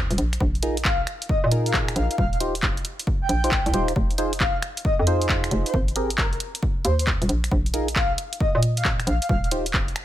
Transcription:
0.11 fm bass D#1, closed hi-hat
0.18 fm bass A#1, closed hi-hat
0.33 finger snap, closed hi-hat
0.40 fm bass A#1, kick
0.55 closed hi-hat
0.63 synth stab D#4 F4 G#4 A#4, closed hi-hat
0.77 closed hi-hat
0.85 soft synth lead F5, kick, clap
1.07 finger snap, closed hi-hat
1.22 closed hi-hat
1.29 soft synth lead D#5, kick
1.44 fm bass A#2, soft synth lead D#5
1.52 synth stab D#4 F4 G#4 A#4, closed hi-hat
1.66 soft synth lead F5, closed hi-hat
1.74 kick, clap
1.88 finger snap, closed hi-hat
1.96 fm bass A#1, soft synth lead F5, closed hi-hat
2.11 soft synth lead F5, closed hi-hat
2.18 fm bass D#1, soft synth lead F5, kick
2.33 soft synth lead F5, closed hi-hat
2.40 synth stab D#4 F4 G4 C5, closed hi-hat
2.55 closed hi-hat
2.63 kick, clap
2.77 closed hi-hat
2.85 closed hi-hat
2.99 closed hi-hat
3.07 kick
3.22 soft synth lead G5
3.29 fm bass A#1, closed hi-hat
3.44 synth stab D#4 F4 G4 C5, closed hi-hat
3.51 kick, clap
3.66 fm bass C2, closed hi-hat
3.74 fm bass D#1, synth stab D#4 F4 G4 C5, closed hi-hat
3.88 finger snap, closed hi-hat
3.96 fm bass F1, kick
4.11 closed hi-hat
4.18 synth stab D#4 F4 G#4 C5, closed hi-hat
4.33 closed hi-hat
4.40 soft synth lead F5, kick, clap
4.62 finger snap, closed hi-hat
4.77 closed hi-hat
4.85 soft synth lead D#5, kick
4.99 fm bass F2, soft synth lead D#5
5.07 synth stab D#4 F4 G#4 C5, closed hi-hat
5.22 closed hi-hat
5.29 kick, clap
5.44 finger snap, closed hi-hat
5.51 fm bass F1, closed hi-hat
5.66 soft synth lead C5, closed hi-hat
5.74 fm bass G#1, kick
5.88 closed hi-hat
5.96 synth stab C4 G4 G#4 A#4, closed hi-hat
6.10 closed hi-hat
6.18 soft synth lead A#4, kick, clap
6.33 soft synth lead A#4, closed hi-hat
6.40 closed hi-hat
6.55 closed hi-hat
6.63 kick
6.85 fm bass D#2, soft synth lead C5, closed hi-hat
6.99 soft synth lead C5, closed hi-hat
7.07 kick, clap
7.22 fm bass D#1, closed hi-hat
7.29 fm bass A#1, closed hi-hat
7.44 finger snap, closed hi-hat
7.52 fm bass A#1, kick
7.66 closed hi-hat
7.74 synth stab D#4 F4 G#4 A#4, closed hi-hat
7.88 closed hi-hat
7.96 soft synth lead F5, kick, clap
8.18 closed hi-hat
8.33 closed hi-hat
8.40 soft synth lead D#5, kick
8.55 fm bass A#2, soft synth lead D#5
8.63 closed hi-hat
8.77 soft synth lead F5, closed hi-hat
8.85 kick, clap
9.00 finger snap, closed hi-hat
9.07 fm bass A#1, soft synth lead F5, closed hi-hat
9.22 soft synth lead F5, closed hi-hat
9.29 fm bass D#1, soft synth lead F5, kick
9.44 soft synth lead F5, closed hi-hat
9.51 synth stab D#4 F4 G4 C5, closed hi-hat
9.66 closed hi-hat
9.74 kick, clap
9.88 closed hi-hat
9.96 finger snap, closed hi-hat

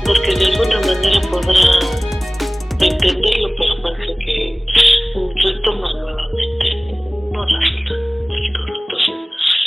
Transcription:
Already playing: string section B2
0.05 808-style bass G#1, string section G#3 D#4, nylon-string guitar A#4, violin section D#5, kick, closed hi-hat
0.16 closed hi-hat
0.25 808-style bass G#1, closed hi-hat
0.30 closed hi-hat
0.35 808-style bass G#1, kick, closed hi-hat
0.40 closed hi-hat
0.45 nylon-string guitar G#4, closed hi-hat
0.55 808-style bass G#1, kick, closed hi-hat
0.64 nylon-string guitar F#4, closed hi-hat
0.84 nylon-string guitar G#4, snare, closed hi-hat
0.94 closed hi-hat
1.03 808-style bass G#1, nylon-string guitar F#4, closed hi-hat
1.14 808-style bass G#1, kick, closed hi-hat
1.23 nylon-string guitar E4, closed hi-hat
1.33 closed hi-hat
1.43 808-style bass G#1, kick, closed hi-hat
1.62 808-style bass G#1, nylon-string guitar A#4, kick, closed hi-hat
1.73 closed hi-hat
1.82 violin section F#5, snare, closed hi-hat
1.87 closed hi-hat
1.92 808-style bass G#1, kick, closed hi-hat
1.97 closed hi-hat
2.01 808-style bass G#1, nylon-string guitar G#4, violin section G#5, closed hi-hat
2.12 808-style bass G#1, kick, closed hi-hat
2.21 nylon-string guitar F#4, violin section D#5, closed hi-hat, open hi-hat
2.28 closed hi-hat
2.34 closed hi-hat
2.41 nylon-string guitar G#4, snare, closed hi-hat
2.47 closed hi-hat
2.54 closed hi-hat
2.60 nylon-string guitar F#4, closed hi-hat
2.71 808-style bass G#1, kick, closed hi-hat
2.80 nylon-string guitar D#4, kick, closed hi-hat
2.90 kick, closed hi-hat
3.00 kick, closed hi-hat
3.10 snare
3.19 808-style bass D#1, nylon-string guitar A#4
3.39 808-style bass D#1
3.49 808-style bass D#1
3.59 nylon-string guitar G#4
3.69 808-style bass D#1
3.78 nylon-string guitar F#4
3.98 nylon-string guitar G#4
4.17 808-style bass D#1, nylon-string guitar F#4
4.28 808-style bass D#1
4.37 nylon-string guitar E4
4.56 808-style bass D#1
4.76 808-style bass D#1, nylon-string guitar A#4
5.06 808-style bass D#1
5.15 808-style bass D#1, nylon-string guitar G#4
5.26 808-style bass D#1
5.35 nylon-string guitar F#4
5.55 nylon-string guitar G#4
5.74 nylon-string guitar F#4
5.85 808-style bass D#1
5.94 nylon-string guitar D#4
6.13 808-style bass D#1
6.33 808-style bass C#2, nylon-string guitar A#4
6.53 808-style bass C#2
6.63 808-style bass C#2
6.72 nylon-string guitar G#4
6.83 808-style bass C#2
6.92 nylon-string guitar F#4
7.11 nylon-string guitar G#4
7.31 808-style bass C#2, nylon-string guitar F#4
7.41 808-style bass C#2
7.51 nylon-string guitar E4
7.70 808-style bass C#2
7.90 808-style bass C#2, nylon-string guitar A#4
8.20 808-style bass C#2
8.29 808-style bass C#2, nylon-string guitar G#4
8.39 808-style bass C#2
8.49 nylon-string guitar F#4
8.68 nylon-string guitar G#4
8.88 nylon-string guitar F#4
9.07 nylon-string guitar E4

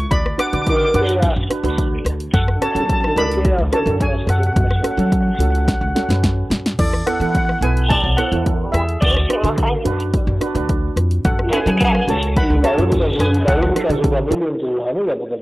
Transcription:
0.11 upright bass D2, steel pan D5 B5, kick, closed hi-hat
0.26 cross-stick
0.38 steel pan D4 F#4 B4 F#5 D6, cross-stick, closed hi-hat
0.47 steel pan D6
0.53 upright bass D3, steel pan D4 F#4 B4 D6, closed hi-hat
0.62 steel pan D6
0.67 steel pan D6, kick, closed hi-hat
0.77 steel pan D6
0.85 steel pan D6
0.94 upright bass F#2, steel pan D4 F#4 B4 F#5 D6, closed hi-hat
1.09 closed hi-hat
1.22 kick, closed hi-hat
1.36 upright bass F#2
1.50 steel pan D4 F#4 B4, cross-stick, closed hi-hat
1.63 upright bass D2, steel pan D4 F#4 B4, closed hi-hat
1.78 kick, closed hi-hat
2.05 upright bass D2, cross-stick, closed hi-hat
2.20 closed hi-hat
2.33 upright bass F#2, steel pan A4 F#5, kick, closed hi-hat
2.48 cross-stick
2.61 steel pan C#4 F#4 A4 C#5 A5, cross-stick, closed hi-hat
2.71 steel pan A5
2.75 upright bass F#3, steel pan C#4 F#4 A4 A5, closed hi-hat
2.85 steel pan A5, kick
2.90 steel pan A5, closed hi-hat
3.01 steel pan A5, cross-stick
3.07 steel pan A5
3.16 upright bass C#2, steel pan C#3 F#4 A4 D5 B5, closed hi-hat
3.32 closed hi-hat
3.45 kick, closed hi-hat
3.58 upright bass C#2
3.72 steel pan C#4 F#4 A4 C#5 A5, cross-stick, closed hi-hat
3.86 upright bass F#2, steel pan C#4 F#4 A4, closed hi-hat
4.01 steel pan C#5 G#5, kick, closed hi-hat
4.27 upright bass F#2, steel pan A4 F#5, cross-stick, closed hi-hat
4.38 steel pan F#5
4.43 steel pan F#5, closed hi-hat
4.53 upright bass F#2, steel pan F#5, kick, closed hi-hat
4.61 steel pan F#5
4.68 steel pan F#5, cross-stick
4.76 steel pan F#5
4.83 steel pan C#4 F#4 A4 F#5, cross-stick, closed hi-hat
4.91 steel pan F#5
4.97 upright bass F#3, steel pan C#4 F#4 A4 F#5, closed hi-hat
5.06 steel pan F#5
5.12 steel pan F#5, kick, closed hi-hat
5.21 steel pan F#5
5.28 steel pan F#5
5.35 upright bass C#2, steel pan F#5
5.40 steel pan C#4 F#4 A4 F#5, closed hi-hat
5.50 steel pan F#5
5.55 steel pan F#5, closed hi-hat
5.65 steel pan F#5, kick, snare, closed hi-hat
5.73 steel pan F#5
5.81 upright bass C#2, steel pan F#5
5.88 steel pan F#5
5.95 steel pan C#4 F#4 A4 F#5, snare, closed hi-hat
6.04 steel pan F#5
6.09 upright bass F#2, steel pan C#4 F#4 B4, snare, closed hi-hat
6.23 kick, snare, closed hi-hat
6.50 upright bass F#2, snare, closed hi-hat
6.66 snare, closed hi-hat
6.79 upright bass E2, steel pan A4 D5, kick, closed hi-hat, crash
6.93 cross-stick
7.07 steel pan B3 E4 A4 F#5, cross-stick, closed hi-hat
7.14 steel pan F#5
7.20 upright bass E3, steel pan B3 E4 A4 F#5, closed hi-hat
7.30 steel pan F#5
7.35 steel pan F#5, kick, closed hi-hat
7.45 steel pan F#5
7.49 steel pan F#5, cross-stick
7.61 upright bass B1, steel pan B3 E4 A4 B4 G#5, closed hi-hat
7.77 closed hi-hat
7.89 steel pan D5 A5, kick, closed hi-hat
8.04 upright bass B1
8.17 steel pan B3 E4 A4 F#5, cross-stick, closed hi-hat
8.32 upright bass E2, steel pan B3 E4 A4, closed hi-hat
8.46 kick, closed hi-hat
8.72 upright bass E2, steel pan G#4 E5, cross-stick, closed hi-hat
8.89 closed hi-hat
9.01 upright bass D2, steel pan F#4 D5, kick, closed hi-hat
9.16 cross-stick
9.29 steel pan D4 F#4 B4, cross-stick, closed hi-hat
9.44 upright bass D3, steel pan D4 F#4 A4, closed hi-hat
9.58 kick, closed hi-hat
9.85 upright bass F#2, steel pan D4 F#4 B4, closed hi-hat
10.00 closed hi-hat
10.14 kick, closed hi-hat
10.27 upright bass F#2
10.41 steel pan D4 F#4 B4, cross-stick, closed hi-hat
10.55 upright bass D2, steel pan D4 F#4 B4, closed hi-hat
10.69 kick, closed hi-hat
10.96 upright bass F2, cross-stick, closed hi-hat
11.11 closed hi-hat
11.25 upright bass F#2, steel pan A4 F#5, kick, closed hi-hat
11.39 cross-stick
11.52 steel pan C#4 F#4 A4 B4 G#5, cross-stick, closed hi-hat
11.61 steel pan G#5
11.66 upright bass F#3, steel pan C#4 F#4 G#4 G#5, closed hi-hat
11.76 steel pan G#5
11.81 steel pan G#5, kick, closed hi-hat
11.92 steel pan G#5, cross-stick
11.99 steel pan G#5
12.08 upright bass C#2, steel pan C#4 F#4 A4 C#5 A5, closed hi-hat
12.23 closed hi-hat
12.36 steel pan F#5 B5, kick, closed hi-hat
12.50 upright bass C#2
12.64 steel pan C#4 F#4 A4 C#5 A5, cross-stick, closed hi-hat
12.78 upright bass F#2, steel pan C#4 F#4 A4, closed hi-hat
12.92 kick, closed hi-hat
13.19 upright bass F#2, steel pan B4 G#5, cross-stick, closed hi-hat
13.34 closed hi-hat
13.48 upright bass D2, steel pan A4 F#5, kick, closed hi-hat
13.63 cross-stick
13.76 steel pan D4 F#4 A4, cross-stick, closed hi-hat
13.89 upright bass D3, steel pan D4 F#4 A4, closed hi-hat
14.04 kick, closed hi-hat
14.30 upright bass A1, steel pan D4 F#4 A4, closed hi-hat

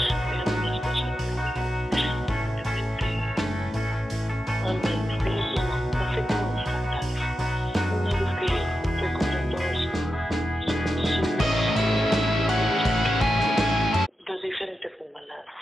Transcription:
Already playing: clean electric guitar B2
0.09 fingered electric bass B1, clean electric guitar F#3 B3 D#4 F#4, kick, open hi-hat
0.27 clean electric guitar B3 D#4 F#4
0.45 fingered electric bass A1, clean electric guitar B2 F#3 B3 D#4 F#4, snare, open hi-hat
0.82 fingered electric bass B1, clean electric guitar F#3 B3 D#4 F#4, open hi-hat
1.01 clean electric guitar B3 D#4 F#4
1.19 fingered electric bass B1, open hi-hat
1.37 clean electric guitar B3 D#4 F#4
1.55 fingered electric bass B1, clean electric guitar F#3 B3 D#4 F#4, open hi-hat
1.92 fingered electric bass B1, clean electric guitar B2 F#3 B3 D#4 F#4, snare, open hi-hat
2.28 fingered electric bass A1, clean electric guitar A2 E3 A3 C#4 A4, kick, open hi-hat
2.46 clean electric guitar A3 C#4 A4
2.65 fingered electric bass A1, clean electric guitar A2 E3 A3 C#4 A4, open hi-hat
3.01 fingered electric bass A1, clean electric guitar E3 A3 C#4 A4, kick, open hi-hat
3.19 clean electric guitar A3 C#4 A4
3.37 fingered electric bass F#1, clean electric guitar A2 E3 A3 C#4 A4, snare, open hi-hat
3.74 fingered electric bass A1, clean electric guitar E3 A3 C#4 A4, open hi-hat
3.93 clean electric guitar A3 C#4 A4
4.10 fingered electric bass A1, open hi-hat
4.29 clean electric guitar A3 C#4 A4
4.47 fingered electric bass A1, clean electric guitar E3 A3 C#4 A4, open hi-hat
4.66 snare
4.83 fingered electric bass A1, clean electric guitar A2 E3 A3 C#4 A4, snare, open hi-hat
5.19 clean electric guitar E3 A3 C#4 A4, kick, open hi-hat
5.38 clean electric guitar A3 C#4 A4
5.55 fingered electric bass B1, clean electric guitar B2 F#3 B3 D#4 F#4, kick, open hi-hat
5.93 fingered electric bass B1, clean electric guitar F#3 B3 D#4 F#4, kick, open hi-hat
6.11 clean electric guitar B3 D#4 F#4
6.29 fingered electric bass A1, clean electric guitar B2 F#3 B3 D#4 F#4, snare, open hi-hat
6.65 fingered electric bass B1, clean electric guitar F#3 B3 D#4 F#4, open hi-hat
6.84 clean electric guitar B3 D#4 F#4
7.02 fingered electric bass B1, open hi-hat
7.20 clean electric guitar B3 D#4 F#4
7.38 fingered electric bass B1, clean electric guitar F#3 B3 D#4 F#4, open hi-hat
7.75 fingered electric bass F#2, clean electric guitar B2 F#3 B3 D#4 F#4, snare, open hi-hat
8.11 clean electric guitar F#3 B3 D#4 F#4, kick, open hi-hat
8.31 clean electric guitar B3 D#4 F#4
8.47 fingered electric bass E1, clean electric guitar E2 B2 E3 B3 E4 G#4, kick, open hi-hat
8.84 fingered electric bass E1, clean electric guitar E3 B3 E4 G#4, kick, open hi-hat
9.03 clean electric guitar E3 B3 E4 G#4
9.20 fingered electric bass C#2, clean electric guitar E2 B2 E3 B3 E4 G#4, snare, open hi-hat
9.57 fingered electric bass E1, clean electric guitar E3 B3 E4 G#4, open hi-hat
9.76 clean electric guitar E3 B3 E4 G#4
9.93 fingered electric bass E1, snare
10.13 clean electric guitar E3 B3 E4 G#4
10.29 fingered electric bass E1, clean electric guitar E3 B3 E4, snare
10.33 clean electric guitar G#4
10.66 fingered electric bass E1, clean electric guitar E2 B2 E3 B3 E4 G#4, snare
10.86 snare
11.04 clean electric guitar E3 B3 E4 G#4, snare
11.22 clean electric guitar E3 B3 E4 G#4, snare
11.39 fingered electric bass A1, overdriven electric guitar A2 E3 A3 C#4 E4, lead electric guitar D#5, kick, crash
11.76 fingered electric bass A1, overdriven electric guitar E3 A3 C#4 E4, lead electric guitar E5, crash
11.94 overdriven electric guitar A3 C#4 E4
12.12 fingered electric bass A1, overdriven electric guitar A2 E3 A3 C#4 E4, snare, crash
12.29 overdriven electric guitar A3 C#4 E4
12.48 overdriven electric guitar E3 A3 C#4 E4, lead electric guitar F#5, crash
12.66 overdriven electric guitar A3 C#4 E4
12.85 fingered electric bass A1, kick, crash
13.02 overdriven electric guitar A3 C#4 E4
13.20 overdriven electric guitar E3 A3 C#4 E4, lead electric guitar G#5, kick, crash
13.39 overdriven electric guitar A3 C#4 E4, snare
13.57 fingered electric bass A1, overdriven electric guitar A2 E3 A3 C#4 E4, snare, crash
13.93 fingered electric bass F#2, overdriven electric guitar E3 A3 C#4 E4, lead electric guitar A5, crash

